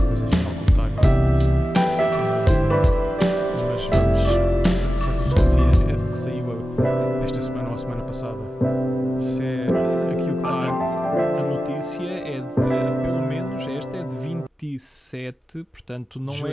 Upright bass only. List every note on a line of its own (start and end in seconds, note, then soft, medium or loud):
0.00 0.27 A1 medium
0.31 0.63 E2 medium
0.68 1.00 G1 medium
1.03 1.57 C2 loud
2.47 2.80 G1 medium
3.93 5.21 F1 loud
5.25 5.36 C2 medium
5.37 5.69 C2 loud
5.74 6.06 G1 medium